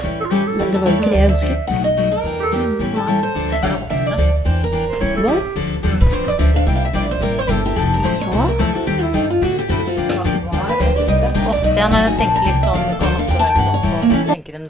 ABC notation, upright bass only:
X:1
M:4/4
L:1/8
Q:"Swing" 1/4=217
K:Dm
V:1 name="Upright bass" clef=bass
A,,,4 E,,4 | D,,4 =B,,,4 | E,,4 A,,,4 | D,,2 B,,,2 C,,2 D,,2 |
E,,4 A,,,4 | D,,2 E,,2 F,,2 D,,2 | C,,2 B,,,2 A,,,2 G,,,2 | F,,,2 A,,,2 C,,2 E,, z |
_E,,2 G,,2 A,,2 ^F,,2 | G,,2 F,,2 E,,2 D,,2 | C,,2 B,,,2 =B,,,2 ^G,,,2 | B,,,2 C,,2 A,,, z D,,2 |
E,,2 G,,2 A,,2 E,2 |]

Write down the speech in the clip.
Men det var jo ikke det jeg ønsket. Nei. Var det ofte? Vold? Ja. Var ofte. Ofte, ja. Nei, jeg tenker litt sånn, Det kan ofte være sånn på hvis du tenker en